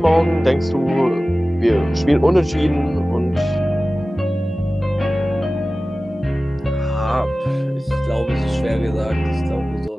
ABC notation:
X:1
M:4/4
L:1/16
Q:"Swing 16ths" 1/4=73
K:Dblyd
V:1 name="Clean electric guitar"
F4 F8- F2 z2 | e4 d3 c d2 e4 z2 | d2 c4 c8 z2 |]
V:2 name="Clean electric guitar" clef=bass
[F,,E,=A,C]4 [F,,E,A,C]4 [F,,E,A,C]4 [F,,E,A,C]4 | [G,,F,B,D]8 [G,,F,B,D]6 [D,F,A,]2- | [D,F,A,]8 [D,F,A,C]4 [D,F,A,C]4 |]
V:3 name="Fingered electric bass" clef=bass
F,,4 F,2 F,,2 E,,2 E,,2 E,,2 F,,2 | G,,,4 G,,2 G,,,8 D,,2 | D,,4 D,2 D,,2 D,,2 D,,2 E,,2 D,,2 |]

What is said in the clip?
morgen? Denkst du, wir spielen unentschieden und Ja, ich glaube, es ist schwer gesagt. Ich glaube, so